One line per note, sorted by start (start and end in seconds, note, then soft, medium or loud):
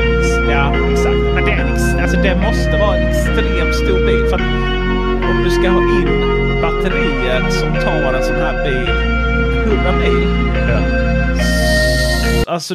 0.00 4.36 A#1 medium
0.00 4.35 C#3 medium
0.00 4.35 F3 medium
0.00 6.60 A#3 medium
0.00 4.35 C4 medium
0.00 2.13 F4 medium
0.00 0.64 A#4 loud
0.74 1.47 G#4 loud
1.59 2.32 C5 medium
2.15 4.37 D#4 medium
2.43 3.16 D#5 medium
3.27 4.28 A#4 loud
4.39 6.61 F#1 medium
4.39 6.61 C#3 medium
4.39 8.84 F#3 medium
4.39 5.12 F#4 loud
4.39 6.61 A#4 medium
4.39 12.44 F5 medium
5.23 5.96 F4 loud
6.08 6.80 G#4 medium
6.63 8.85 D#1 medium
6.63 8.85 D#3 medium
6.63 12.44 A#3 medium
6.63 8.86 F#4 medium
6.91 7.64 A#4 medium
7.75 8.76 C5 loud
8.88 12.44 A#1 medium
8.88 12.44 C#3 medium
8.88 12.44 F3 medium
8.88 12.44 C4 medium
8.88 9.61 A#4 loud
9.72 10.45 G#4 medium
10.56 11.29 C5 medium
11.40 12.13 D#5 medium
12.24 12.44 A#4 loud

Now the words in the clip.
en... Ja, exakt. Men det, är en, alltså, det måste vara en extremt stor bil. För att om du ska ha in batterier som tar en sån här bil 100 mil. Ja. Alltså